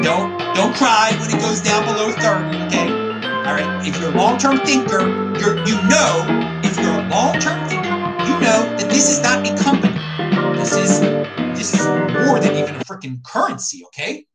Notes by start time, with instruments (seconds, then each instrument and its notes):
0.03 tonewheel organ G1, kick, ride
0.07 tonewheel organ F4
0.39 tonewheel organ A#1, kick, hi-hat pedal, ride
0.61 ride
0.74 tonewheel organ C2, kick, ride
1.10 tonewheel organ D#2, kick, snare, hi-hat pedal, ride
1.32 hollow-body jazz guitar F3 C4 D#4 G#4, kick, ride
1.46 tonewheel organ F2, kick, ride
1.68 tonewheel organ G#4, kick, ride
1.80 tonewheel organ D2, hi-hat pedal
1.92 tonewheel organ C2
2.04 tonewheel organ G#1
2.08 tonewheel organ F#4
2.17 tonewheel organ D#2 D#4, kick, ride
2.51 tonewheel organ F2, kick, hi-hat pedal, ride
2.73 hollow-body jazz guitar G3 C4 D4, tonewheel organ F4
2.87 tonewheel organ A2 A4, kick, ride
3.10 tonewheel organ A#4
3.22 tonewheel organ B2 C5, kick, hi-hat pedal, ride
3.33 tonewheel organ A2
3.44 tonewheel organ G2, ride
3.57 tonewheel organ F#2, kick, ride
3.93 tonewheel organ F2, kick, hi-hat pedal, ride
4.14 hollow-body jazz guitar G3 B3 F#4 A4
4.28 tonewheel organ G2, kick, ride
4.51 tonewheel organ G2 G4, ride
4.63 tonewheel organ A2, kick, hi-hat pedal
4.86 tonewheel organ A4, kick
4.99 tonewheel organ G2, hollow-body jazz guitar G3 B3 F#4 A4, kick, ride
5.34 tonewheel organ E2, kick, hi-hat pedal, ride
5.57 tonewheel organ B4, ride
5.65 tonewheel organ A4
5.70 tonewheel organ F#2 A#4, kick, ride
6.05 tonewheel organ D#2, kick, hi-hat pedal, ride
6.28 hollow-body jazz guitar F#3 A#3 E4 G#4, ride
6.41 tonewheel organ E2, kick, ride
6.64 snare
6.76 tonewheel organ F#2, hollow-body jazz guitar F#3 A#3 E4 G#4, kick, hi-hat pedal, ride
6.99 ride
7.12 tonewheel organ F2, kick, ride
7.34 tonewheel organ D#4, kick, ride
7.46 tonewheel organ D#2, hi-hat pedal
7.70 tonewheel organ F#4, ride
7.83 tonewheel organ G2 F4, kick, ride
8.05 tonewheel organ G2, kick
8.18 tonewheel organ F2, kick, hi-hat pedal, ride
8.41 hollow-body jazz guitar G#3 C4 D4, tonewheel organ D4, ride
8.54 tonewheel organ A#2, kick, ride
8.89 tonewheel organ G#2, hollow-body jazz guitar G#3 C4 D4, kick, hi-hat pedal, ride
9.02 tonewheel organ F2
9.12 tonewheel organ D2, ride
9.24 tonewheel organ G2, kick, ride
9.60 tonewheel organ F2, snare, hi-hat pedal
9.72 snare
9.83 snare
9.95 tonewheel organ D#2, kick, crash
10.19 hollow-body jazz guitar G3 F4
10.31 tonewheel organ D2, kick, snare, hi-hat pedal, ride
10.36 tonewheel organ F3 G3 A#3 D#4
10.54 ride
10.66 tonewheel organ A#1, kick, ride
10.71 tonewheel organ D3 G3 A#3 D4
10.89 hollow-body jazz guitar D#3 G3 D4 F4, snare
11.01 tonewheel organ G#1, kick, snare, hi-hat pedal, ride
11.24 ride
11.37 tonewheel organ G1, hollow-body jazz guitar F3 B3 D#4, kick, ride
11.72 tonewheel organ A#1, kick, snare, hi-hat pedal, ride
11.78 tonewheel organ D#3 G3 B3 D#4
11.96 hollow-body jazz guitar F3 B3
12.08 tonewheel organ B1, kick, ride
12.14 tonewheel organ D3 G3 B3 D4
12.44 tonewheel organ G1, kick, snare, hi-hat pedal, ride
12.67 ride
12.79 tonewheel organ C2, hollow-body jazz guitar G3, kick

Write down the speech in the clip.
Don't don't cry when it goes down below 30, okay? All right. If you're a long-term thinker, you're you know, if you're a long-term thinker, you know that this is not a company. This is this is more than even a freaking currency, okay?